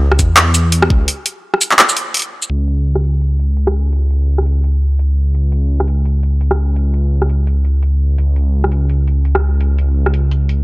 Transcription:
Already playing: C#2
0.12 cross-stick
0.19 E2, kick, closed hi-hat, shaker
0.37 clap, closed hi-hat
0.54 closed hi-hat, shaker
0.72 closed hi-hat
0.82 cross-stick
0.90 C#2, kick
1.08 closed hi-hat
1.26 closed hi-hat
1.54 cross-stick
1.61 closed hi-hat, shaker
1.71 clap
1.79 clap, closed hi-hat
1.89 shaker
1.97 closed hi-hat
2.14 closed hi-hat
2.17 closed hi-hat
2.19 closed hi-hat
2.22 closed hi-hat
2.42 shaker
2.50 C#2, closed hi-hat
2.68 closed hi-hat
2.95 cross-stick
3.03 closed hi-hat
3.21 closed hi-hat
3.39 closed hi-hat
3.57 closed hi-hat
3.67 cross-stick
3.93 closed hi-hat
4.11 closed hi-hat
4.38 cross-stick
4.46 closed hi-hat
4.64 closed hi-hat
4.99 closed hi-hat
5.35 closed hi-hat
5.52 closed hi-hat
5.80 cross-stick
5.88 closed hi-hat
6.05 closed hi-hat
6.23 closed hi-hat
6.41 closed hi-hat
6.51 cross-stick
6.76 closed hi-hat
6.94 closed hi-hat
7.22 cross-stick
7.29 closed hi-hat
7.47 closed hi-hat
7.65 closed hi-hat
7.83 closed hi-hat
8.18 C#2, closed hi-hat
8.36 closed hi-hat
8.64 cross-stick
8.72 closed hi-hat
8.90 closed hi-hat
9.08 closed hi-hat
9.25 closed hi-hat
9.35 cross-stick
9.61 closed hi-hat
9.78 closed hi-hat
10.06 cross-stick
10.14 closed hi-hat
10.31 closed hi-hat
10.49 closed hi-hat

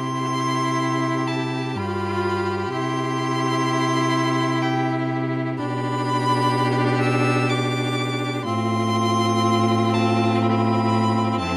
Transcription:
Already playing: C3 E4 G4 C6
1.27 A5
1.76 G2 F4 B5
2.72 C3 E4 C6
4.62 G5
5.57 B2 D4 G4 B5
7.00 E6
7.49 D6
8.45 A2 C4 F4 C6
9.93 A5
10.42 B5
11.39 F2 E4 A5

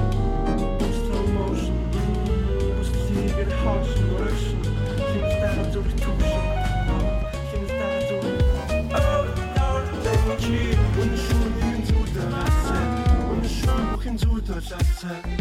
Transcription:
Already playing: G#2 E3 A#3 C#4 F#4
0.12 A#3 C#4 E4 G4, ride
0.23 D#2, mid tom
0.35 floor tom
0.45 E3 G3 A#3 C#4 D#4 E4 C#5 D#5 G5, floor tom
0.57 G2 C#5, hi-hat pedal, mid tom
0.79 F#3 G#3 A#3 B3 D#4 A#4, snare, ride
0.90 D#2
1.13 G#4, snare, ride
1.24 E2, hi-hat pedal
1.45 F#3 G#3 A#3 B3 D#4 E4, muted upright bass stroke, ride
1.59 B1 D#4, kick, ride
1.92 C#2 F#4, kick, hi-hat pedal, ride
2.14 muted upright bass stroke, ride
2.26 D2 A4, kick, ride
2.49 B4
2.60 F2, kick, hi-hat pedal, ride
2.93 G2, kick, ride
3.15 F3 A3 B3 D4 G4, kick
3.28 D2 D5, kick, hi-hat pedal, ride
3.49 C#5, kick, crash
3.62 A2 E3 A3 B3 C#4 G#4
3.86 B4
3.96 G#2, kick, hi-hat pedal, ride
4.17 E3 A3 B3 C#4 A4, muted upright bass stroke, ride
4.30 A2 G#4, kick, ride
4.63 G#2 B4, kick, hi-hat pedal, ride
4.75 snare
4.86 snare, ride
4.97 F#2 C#5, kick, snare, ride
5.19 D#5, kick
5.30 E2, kick, hi-hat pedal, ride
5.52 E3 A#3 C#4 D#4 G#4, snare, ride
5.64 D#2, kick, ride
5.86 kick
5.97 C#2 C#5, kick, hi-hat pedal, ride
6.18 F#3 B3 C#4 D#4 B4 D#5, kick, crash
6.31 B1 D#4 B4 C#5 A#5
6.53 F#5, muted upright bass stroke
6.65 A#1, kick, snare, hi-hat pedal, ride
6.87 F#3 B3 C#4 D#4 A#4 B4 C#5 A#5, kick, ride
7.00 B1 D#5, kick, ride
7.21 D#5, kick
7.33 C#2 C#5, kick, snare, hi-hat pedal, ride
7.55 muted upright bass stroke, kick, ride
7.67 D#2 C#5, kick, ride
7.89 snare
8.00 B1, kick, hi-hat pedal, ride
8.22 G3 B3 C#4 D#4 F#4 B4, snare, ride
8.34 C#2
8.56 D#4 B4 C#5 G5, ride
8.68 D#2 D#5, kick, hi-hat pedal, ride
8.90 C#5, ride
9.02 G#2 F#4 B4 D#5 G#5, kick, ride
9.25 B4
9.36 F#2 F#4, kick, hi-hat pedal, ride
9.46 D#2
9.58 B1, ride
9.70 F2 G#4, kick
9.92 F3 A3 C#4 D#4 G#4 B4, snare
10.04 A2 F4 A4 C#5 D#5 A5, kick, hi-hat pedal, ride
10.27 C#5, ride
10.37 A#2 G#3 A#3 C#4 E4 G#4, kick, ride
10.42 A#4
10.48 G#2
10.60 E2 F#4, snare
10.72 G#2 G#4, kick, hi-hat pedal, ride
10.93 G4, kick, crash
11.05 D#2
11.17 snare
11.29 snare
11.39 G2, snare, hi-hat pedal
11.61 G#3 A#3 B3 D#4 F#4 G#4 B4 D#5 G#5, kick, crash
11.73 G#2, kick
11.95 muted upright bass stroke
12.06 C#2, kick, hi-hat pedal, ride
12.29 C#4, snare
12.41 B1 D#4, kick, ride
12.63 F#3 G#3 A#3 B3 C#4 D#4 F#4 G#4
12.75 D#2, kick, hi-hat pedal, ride
12.80 B3
12.97 ride
13.09 D2 F3 A3 C4 D4 E4, kick, ride
13.31 F3 C4 D4 A4
13.43 F2, kick, hi-hat pedal, ride
13.54 D2
13.63 C2 F3 A3 B3 C4 G4
13.77 G2, kick, snare, ride
13.81 D#4

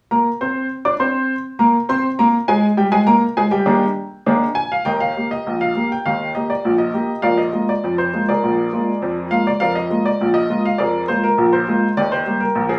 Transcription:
0.11 A#3 A#4 A#5
0.41 C4 C5 C6
0.85 D4 D5 D6
1.00 C4 C5 C6
1.59 A#3 A#4 A#5
1.89 C4 C5 C6
2.19 A#3 A#4 A#5
2.48 G#3 G#4 G#5
2.77 G3 G4 G5
2.92 G#3 G#4 G#5
3.07 A#3 A#4 A#5
3.37 G#3 G#4 G#5
3.51 G3 G4 G5
3.66 D#3 A#3 D4 G#4
4.26 D#3 A#3 D4 G#4
4.55 G#5
4.72 F5
4.85 D#2 D#3 A#4 D#5 G5
5.00 F5
5.17 A#3 G4
5.31 D#5
5.47 A#1 A#2
5.61 F5
5.76 A#3 G4
5.92 G5
6.06 D#2 D#3 F5
6.35 A#3 G4 D#5
6.50 D5
6.65 A#1 A#2
6.78 D#5
6.94 A#3 G4
7.22 A#1 A#2 A#4 D5 F5
7.38 D#5
7.53 G#3 A#3 F4
7.69 D5
7.84 F2 F3
7.98 C5
8.13 G#3 A#3 F4
8.29 G#4 A#4 D5
8.43 A#1 A#2
8.73 G#3 A#3 F4
9.02 F2 F3
9.31 G#3 A#3 F4 F5
9.47 D5
9.60 F2 F3 A#4 D5 F5
9.75 D#5
9.90 G#3 A#3 F4
10.06 D5
10.21 A#1 A#2
10.34 D#5
10.50 G#3 A#3 F4
10.65 F5
10.78 F2 F3 G#4 A#4 D5
11.08 G#3 A#3 F4 C5
11.24 A#4
11.38 A#1 A#2
11.53 C5
11.68 G#3 A#3 F4
11.97 D#2 D#3 D5
12.12 C5
12.27 G3 A#3 G4
12.40 A#4
12.55 A#1 A#2
12.69 G#4

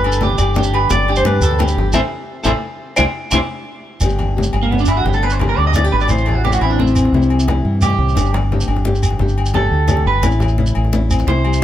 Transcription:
Already playing: G1 G2 B4
0.04 D4 A4, low agogo
0.12 low conga, shekere
0.21 D3 G4, high conga, shekere
0.29 low conga
0.38 G1 G4 D5, low agogo, shekere
0.54 G2 D4 G4, high conga, low conga, shekere
0.63 shekere
0.74 G4 B4, low agogo
0.90 G1 G2 D5, high conga, low conga, shekere
1.08 D4 G4, low agogo
1.16 C5, low conga, shekere
1.24 G2 D3 B4, high conga, low agogo
1.34 low conga
1.40 D2 G4 A4, shekere
1.51 low conga
1.59 G2 D4 G4, high conga, low agogo, shekere
1.68 shekere
1.77 G1 G4, low conga
1.93 A1 A3 C4 E4 A4 C5 E5, high conga, low agogo, shekere
2.43 A1 A3 C4 E4 A4 C5 E5, high conga, low agogo, shekere
2.96 C2 C4 D4 E4 G4 C5 D5 E5, high conga, low agogo, shekere
3.31 C2 C4 D4 E4 G4 C5 D5 E5, high conga, low agogo, shekere
4.00 G1 G2 D3 B3 D4 G4, high conga, low agogo, shekere
4.09 low conga, shekere
4.19 B3, low conga, low agogo
4.29 low conga
4.36 D3 G4, high conga
4.43 shekere
4.53 G1, muted clean electric guitar stroke, muted nylon-string guitar stroke, low agogo
4.62 A#3 D4, low conga
4.71 G2 B3, high conga
4.78 D4, shekere
4.85 E4, low agogo, shekere
4.90 D4
4.97 F#4, low conga
5.05 G1 G2 D4 G4, high conga
5.13 A4, shekere
5.23 B3 B4, low conga, low agogo
5.30 C5, shekere
5.39 D3 G4, muted clean electric guitar stroke, high conga, low conga, low agogo
5.49 C5
5.58 D2 D4 D5, low conga
5.67 D#5
5.73 G2 E4 D5, high conga, low agogo, shekere
5.84 G4, low conga
5.92 G#1 D4 B4
6.00 D5, shekere
6.08 A1 A2 E4 C5, high conga, low agogo, shekere
6.18 low conga, shekere
6.26 A3 A4, low conga, low agogo
6.35 F#4, low conga
6.45 E3 E4 G4, high conga
6.52 F#4, shekere
6.61 A1 C4 E4, low agogo
6.70 D4, low conga
6.79 C4 E4, high conga
6.87 shekere
6.95 C4, low agogo, shekere
7.05 low conga
7.12 C2 C3 E4, high conga
7.22 shekere
7.30 G3, low conga, low agogo
7.40 shekere
7.48 E3 E4, high conga, low conga, low agogo
7.65 G2 C3, low conga
7.75 low conga
7.81 B2 G4, high conga, low agogo, shekere
7.90 low conga
7.98 C2 A2
8.09 shekere
8.15 G1 G2 D4, high conga, low agogo, shekere
8.26 low conga, shekere
8.34 B3, muted clean electric guitar stroke, low conga, low agogo
8.43 low conga
8.52 D3 G4, high conga
8.61 shekere
8.68 G1 D4, low agogo
8.76 low conga
8.85 G2 G4, high conga
8.95 shekere
9.03 muted nylon-string guitar stroke, low agogo, shekere
9.10 low conga
9.19 G1 G2 G4, high conga
9.28 shekere
9.37 muted nylon-string guitar stroke, low conga, low agogo
9.46 shekere
9.54 D3 G4 A4, high conga, low conga, low agogo
9.71 D2 D4, low conga
9.80 low conga
9.88 G2 G4, high conga, low agogo, shekere
9.97 low conga
10.06 G1 D4 B4
10.23 A1 A2 E4, high conga, low agogo, shekere
10.31 low conga, shekere
10.40 A3, low conga, low agogo, shekere
10.48 shekere
10.58 E3 E4, high conga
10.66 shekere
10.75 A1, low conga, low agogo
10.85 low conga
10.93 E2 E4, high conga, low conga, shekere
11.10 C4, low conga, low agogo, shekere
11.19 low conga, shekere
11.27 C2 C3 E4 C5, high conga
11.45 G3, low agogo
11.53 shekere

